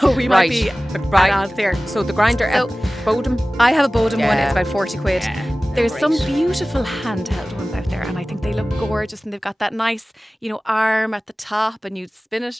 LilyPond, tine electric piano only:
\new Staff \with { instrumentName = "Tine electric piano" } { \time 4/4 \key d \minor \tempo 4 = 107 << { r1 | r2 r8 f''8 d''8 c''8 | r2. c''16 f''8 d''16~ | d''16 r2. r8. |
r1 | } \\ { <d a e' f' c''>4. r4. <d a e' f' c''>4 | <bes, bes d' a' c''>4. r4. <bes, bes d' a' c''>4 | <d a e' f' c''>4. r2 r8 | <bes, bes d' a' c''>4. r4. <bes, bes d' a' c''>8 <d a e' f' c''>8 |
r1 | } >> }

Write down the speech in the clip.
Oh, we might be the at odds here. So the grinder, So- Bodum. I have a Bodum one. It's about forty quid. Yeah, they're There's some beautiful handheld ones out there, and I think they look gorgeous. And they've got that nice, you know, arm at the top, and you spin it